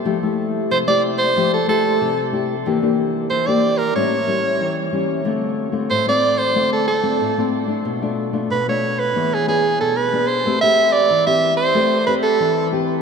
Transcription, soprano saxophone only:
\new Staff \with { instrumentName = "Soprano saxophone" } { \time 4/4 \key a \minor \tempo 4 = 92 r4 c''16 d''8 c''8 a'16 a'4 r8 | r4 c''16 d''8 bes'16 cis''4. r8 | r4 c''16 d''8 c''8 a'16 a'4 r8 | r4 b'16 cis''8 b'8 gis'16 gis'8 a'16 b'8 c''16~ |
c''16 e''8 d''8 e''8 c''8. b'16 a'8. r8 | }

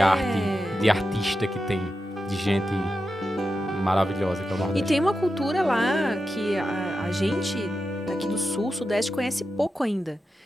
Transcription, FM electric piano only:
<<
  \new Staff \with { instrumentName = "FM electric piano" } { \time 4/4 \key e \dorian \tempo 4 = 99 <g d' b' fis''>8. r8 <g d' fis' b'>16 <g d' b' fis''>4~ <g d' b' fis''>16 r4 r16 | <g d' a' b' fis''>8. r8 <g d' fis' a'>16 <g d' b' fis''>4~ <g d' b' fis''>16 r8. <g d' e' b'>8~ | <g d' e' b'>4 r16 <g d' e' cis''>16 <g d' e' fis' g'>4~ <g d' e' fis' g'>16 r4 r16 | <g d' e' b'>8. r8 <g d' e' b'>16 <g d' e' b'>4~ <g d' e' b'>16 r4 r16 | }
  \new Staff \with { instrumentName = "FM electric piano" } { \clef bass \time 4/4 \key e \dorian g,1 | g,2.~ g,8 g,8~ | g,2.~ g,8 g,8~ | g,2.~ g,8 r8 | }
>>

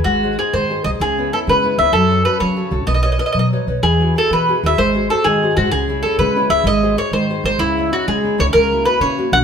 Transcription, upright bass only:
\new Staff \with { instrumentName = "Upright bass" } { \clef bass \time 6/8 \key gis \phrygian \tempo 4. = 127 gis,,4. gis,4 bis,,8 | cis,4. cis4 cis,8 | fis,4. fis4 c,8 | b,,4. b,4 b,,8 |
e,4. e4 dis,8 | gis,,4. gis,4 gis,8 | cis,4. cis4 cis,8 | gis,,4. gis,4 gis,,8 |
cis,4. cis4 cis,8 | cis,4. cis4 ais,,8 | }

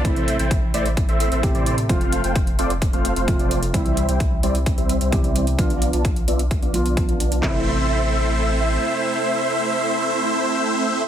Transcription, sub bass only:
\new Staff \with { instrumentName = "Sub bass" } { \clef bass \time 4/4 \key a \minor \tempo 4 = 130 a,,8. a,,8. a,,8. a,,8 a,,8 a,8. | f,,8. f,,8. f,,8. f,,8 f,,8 f,,8. | c,8. c,8. c,8. c,8 c,8 c,8. | b,,8. b,,8. b,,8. b,,16 b,,8. b,,16 b,,8 |
a,,2. r4 | r1 | }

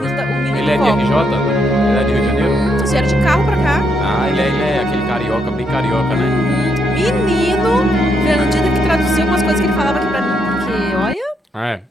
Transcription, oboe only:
\new Staff \with { instrumentName = "Oboe" } { \time 12/8 \key des \major \tempo 4. = 43 f'8 bes'4 aes'4 bes'16 des''16 c''8 bes'4 aes'8 ges'8. r16 | bes'8 aes'4 ges'4 f'8 ees'4. des'4 ees'8 | }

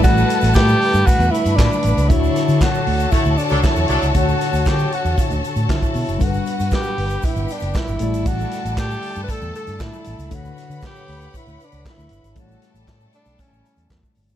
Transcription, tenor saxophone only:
\new Staff \with { instrumentName = "Tenor saxophone" } { \time 4/4 \key d \major \tempo 4 = 117 fis'4 g'4 fis'8 e'8 d'4 | e'4 fis'4 e'8 d'8 e'4 | fis'4 g'8 fis'4 r8 e'4 | fis'4 g'4 e'8 d'8 e'4 |
fis'4 g'8.~ g'32 b'32 a'8 a'8 e'4 | fis'4 g'4 e'8 d'8 e'4 | fis'8. r8. d'8 cis'4 r4 | }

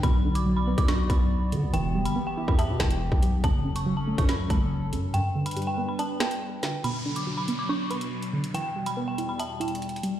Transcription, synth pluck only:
\new Staff \with { instrumentName = "Synth pluck" } { \clef bass \time 4/4 \key b \minor \tempo 4 = 141 b,8 d8 fis8 b8 d'8 b4 d8 | e8 g8 b8 e'8 e''8 e'4 g8 | fis,8 cis8 fis8 a8 cis'8 a4 cis8 | g,8 d8 g8 b8 d'8 b4 d8 |
b,8 d8 fis8 b8 d'8 b4 d8 | e8 g8 b8 e'8 e''8 e'4 g8 | }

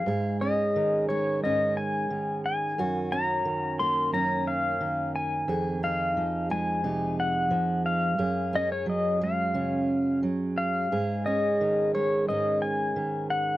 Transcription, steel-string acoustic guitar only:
\new Staff \with { instrumentName = "Steel-string acoustic guitar" } { \clef bass \time 4/4 \key aes \mixolydian \tempo 4 = 88 << { <aes aes'>8 des'4 aes8 des'2 | ges'8 des'4 bes8 des'2 | aes'8 ees'4 aes8 ees'2 | aes'8 des'4 aes8 des'2 |
aes'8 des'4 aes8 des'2 | } \\ { aes,4 ees4 aes,4 ees4 | ges,4 ees4 ges,4 ees4 | f,4 f4 c4 f4 | ges,4 ges4 des4 ges4 |
aes,4 ees4 aes,4 ees4 | } >> }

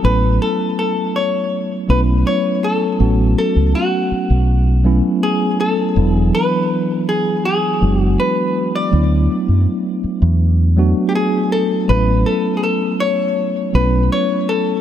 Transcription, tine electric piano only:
\new Staff \with { instrumentName = "Tine electric piano" } { \time 4/4 \key a \major \tempo 4 = 81 <fis a b cis' e'>2 r8 <fis a b cis' e'>4. | <fis a b cis' fis'>2 r8 <fis a b cis' e'>4. | <e fis b d' e'>2 r8 <fis gis b d' fis'>4. | <fis a b d' e'>2 r8 <fis a b d' fis'>4. |
<fis a b cis' e'>2 r8 <fis a b cis' e'>4. | }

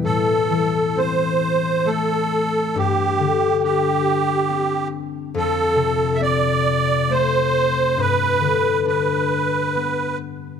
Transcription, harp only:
\new Staff \with { instrumentName = "Harp" } { \clef bass \time 3/4 \key a \minor \tempo 4 = 68 a,8 e8 c'4 a4 | g,8 d8 d'4 c'4 | f,8 c8 c'4 a4 | g,8 d8 d'4 b4 | }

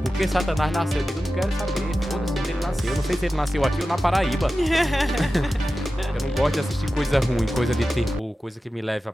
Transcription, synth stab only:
\new Staff \with { instrumentName = "Synth stab" } { \time 4/4 \key c \minor \tempo 4 = 176 <g d' d''>16 <g d' d''>16 r2 <g d' d''>16 r4 r16 | r16 <g d' d''>16 r2 r16 <g d' d''>4~ <g d' d''>16 | r16 <g d' d''>16 r2 <g d' d''>16 r4 r16 | r16 <g d' d''>16 r2 r16 <g d' d''>4~ <g d' d''>16~ |
<g d' d''>16 <g d' d''>16 r2 <g d' d''>16 r4 r16 | r16 <g d' d''>16 r2 r16 <g d' d''>16 r4 | }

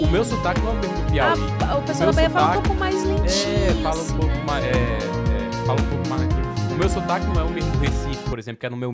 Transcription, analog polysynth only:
\new Staff \with { instrumentName = "Analog polysynth" } { \time 4/4 \key aes \mixolydian \tempo 4 = 115 <aes des' ees' des''>16 r8 <aes des' ees' des''>8. <aes des' ees' ees''>8. <aes des' ees' des''>8 <aes des' ees' des''>8 <aes des' ees' des''>8 r16 | <aes des' ees' des''>16 r8 <aes des' ees' des''>8. <aes des' ees' ees''>8. <aes des' ees' des''>8 <aes des' ees' des''>8 r16 <aes des' ees' des''>16 r16 | <bes des' f' des''>16 r8 <bes des' f' des''>8. <bes des' f' ees''>8. <bes des' f' des''>8 <bes des' f' des''>8 <bes des' f' des''>8 r16 | <aes c' f' c''>16 r8 <aes c' f' c''>8. <aes c' f' ees''>8. <aes c' f' c''>8 <aes c' f' c''>8 <aes c' f' c''>8 r16 | }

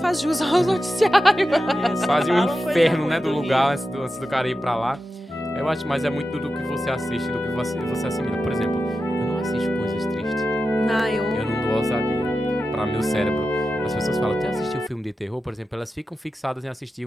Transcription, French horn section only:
\new Staff \with { instrumentName = "French horn section" } { \time 12/8 \key e \minor \tempo 4. = 48 b4. dis'8 b4 c'8 b4 a8 g4 | b1. | fis'4. fis'4. fis'2. | }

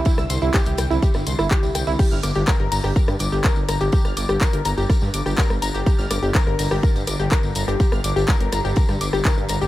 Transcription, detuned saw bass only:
\new Staff \with { instrumentName = "Detuned saw bass" } { \clef bass \time 4/4 \key g \dorian \tempo 4 = 124 r16 c,16 c,16 c,16 r16 c,16 c,16 c,16 r16 g,,16 c,16 g,,16 r16 c,16 c,16 c,16 | r16 g,,16 g,,16 g,,16 r16 g,,16 g,,16 g,,16 r16 g,16 g,,16 g,,16 r16 g,,16 g,,16 g,,16 | r16 g,,16 g,,16 g,,16 r16 g,,16 g,,16 g,,16 r16 g,16 g,,16 g,,16 r16 g,,16 g,,16 g,,16 | r16 g,,16 g,,16 g,,16 r16 g,,16 g,,16 g,,16 r16 g,16 g,,16 g,,16 r16 g,,16 g,,16 g,,16 |
r16 g,,16 g,,16 g,,16 r16 g,,16 g,,16 g,,16 r16 g,16 g,,16 g,,16 r16 g,16 g,,16 g,,16 | }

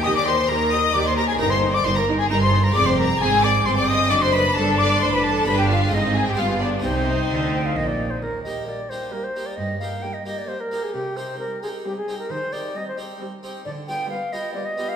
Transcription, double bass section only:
\new Staff \with { instrumentName = "Double bass section" } { \clef bass \time 3/4 \key c \minor \tempo 4 = 133 ees,4 ees,4 ees,4 | g,,4 g,,4 g,,4 | f,,4 aes,,4 g,,4 | fis,,4 g,,4 a,,4 |
g,,4 aes,,4 g,,4 | c,4 d,4 bes,,4 | \key ees \major r2. | r2. |
r2. | r2. | \key g \phrygian r2. | }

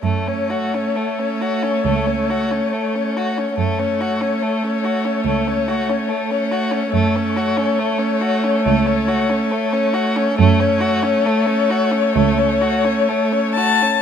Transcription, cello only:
\new Staff \with { instrumentName = "Cello" } { \clef bass \time 4/4 \key fis \minor \tempo 4 = 69 fis,4 r4 cis,4 r4 | fis,4 r4 cis,4 r4 | fis,4 r4 cis,4 r4 | fis,4 r4 cis,4 r4 | }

